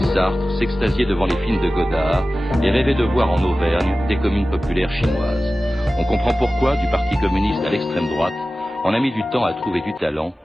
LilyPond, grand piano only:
\new Staff \with { instrumentName = "Grand piano" } { \time 6/8 \key bes \major \tempo 4. = 48 << { r2. | r2. | r2. | r2 f''16 ges''16 bes''8 | } \\ { <g f' a' bes'>2. | <c ees bes d''>2. | <bes, a d' c''>2. | <ees bes f' ges' c''>2. | } >> }